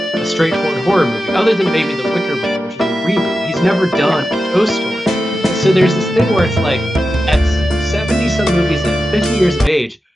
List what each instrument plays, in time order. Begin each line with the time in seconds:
Already playing: lead electric guitar D5
0.13 upright piano F3 A3 D4, lead electric guitar A4
0.51 upright piano G3 A#3 D4, lead electric guitar G4
0.89 upright piano G3 A#3 D4
1.28 upright piano G3 A#3 D4
1.61 lead electric guitar A4
1.65 upright piano G3 A#3 D4, lead electric guitar G4
2.04 upright piano G3 A#3 D4
2.43 upright piano G3 A#3 D4, lead electric guitar D5
2.79 upright piano G3 A#3 E4, lead electric guitar E5
3.16 upright piano G3 A#3 E4
3.54 upright piano G3 A#3 E4, lead electric guitar C5
3.92 upright piano G3 A#3 E4, lead electric guitar D5
4.30 upright piano G3 A#3 E4, lead electric guitar C5
4.68 upright piano G3 A#3 E4, lead electric guitar A#4
5.06 upright piano A3 C4 E4, lead electric guitar A4, snare
5.44 upright piano A3 C4 E4, snare
5.63 high tom
5.81 upright piano A3 C4 E4, high tom
6.19 upright piano A3 C4 E4, lead electric guitar A#4, mid tom
6.39 mid tom
6.56 upright piano A3 C4 E4, mid tom
6.95 upright piano A3 C4 E4, lead electric guitar C5, floor tom
7.14 floor tom
7.33 upright bass D2, upright piano A3 D4 F4, lead electric guitar D5, kick, closed hi-hat
7.70 upright piano A3 D4 F4, closed hi-hat
8.08 upright piano A3 D4 F4, lead electric guitar E5, closed hi-hat
8.47 upright piano A3 D4 F4, lead electric guitar D5, cross-stick, closed hi-hat
8.84 upright piano A3 D4 F4, lead electric guitar D5, closed hi-hat
9.21 upright piano A3 D4 F4, closed hi-hat
9.26 lead electric guitar A4
9.60 upright bass G1, upright piano A#3 D4 G4, lead electric guitar G4, kick, closed hi-hat